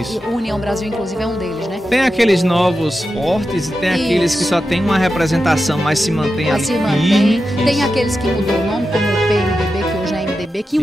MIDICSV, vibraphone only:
0, 0, Header, 1, 2, 480
1, 0, Start_track
1, 0, Key_signature, 1, "major"
1, 0, Tempo, 462250
1, 480, Time_signature, 6, 3, 24, 8
1, 5285, Tempo, 449438
1, 11014, End_track
2, 0, Start_track
2, 0, Title_t, "Vibraphone"
2, 0, Program_c, 0, 11
2, 3133, Note_on_c, 0, 68, 65
2, 3355, Note_on_c, 0, 71, 70
2, 3360, Note_off_c, 0, 68, 0
2, 3812, Note_off_c, 0, 71, 0
2, 3851, Note_on_c, 0, 74, 81
2, 4076, Note_off_c, 0, 74, 0
2, 4103, Note_on_c, 0, 76, 87
2, 4320, Note_off_c, 0, 76, 0
2, 4328, Note_on_c, 0, 74, 75
2, 4773, Note_off_c, 0, 74, 0
2, 4809, Note_on_c, 0, 72, 82
2, 5030, Note_off_c, 0, 72, 0
2, 5039, Note_on_c, 0, 69, 78
2, 5263, Note_off_c, 0, 69, 0
2, 5282, Note_on_c, 0, 71, 92
2, 5509, Note_off_c, 0, 71, 0
2, 5516, Note_on_c, 0, 72, 87
2, 5859, Note_off_c, 0, 72, 0
2, 5889, Note_on_c, 0, 69, 74
2, 6002, Note_off_c, 0, 69, 0
2, 6007, Note_on_c, 0, 67, 85
2, 6234, Note_off_c, 0, 67, 0
2, 6252, Note_on_c, 0, 69, 85
2, 6705, Note_off_c, 0, 69, 0
2, 6726, Note_on_c, 0, 72, 101
2, 6958, Note_off_c, 0, 72, 0
2, 6984, Note_on_c, 0, 74, 111
2, 7207, Note_off_c, 0, 74, 0
2, 7227, Note_on_c, 0, 72, 85
2, 7672, Note_off_c, 0, 72, 0
2, 7712, Note_on_c, 0, 71, 99
2, 8156, Note_off_c, 0, 71, 0
2, 8192, Note_on_c, 0, 69, 105
2, 8412, Note_off_c, 0, 69, 0
2, 8424, Note_on_c, 0, 71, 106
2, 8758, Note_off_c, 0, 71, 0
2, 8798, Note_on_c, 0, 67, 85
2, 8902, Note_off_c, 0, 67, 0
2, 8913, Note_on_c, 0, 76, 106
2, 9128, Note_off_c, 0, 76, 0
2, 9151, Note_on_c, 0, 75, 98
2, 9367, Note_off_c, 0, 75, 0
2, 9379, Note_on_c, 0, 80, 96
2, 9822, Note_off_c, 0, 80, 0
2, 9846, Note_on_c, 0, 78, 102
2, 10293, Note_off_c, 0, 78, 0
2, 10321, Note_on_c, 0, 76, 110
2, 10547, Note_off_c, 0, 76, 0
2, 10560, Note_on_c, 0, 75, 97
2, 10785, Note_off_c, 0, 75, 0
2, 10805, Note_on_c, 0, 73, 89
2, 11014, Note_off_c, 0, 73, 0
2, 11014, End_track
0, 0, End_of_file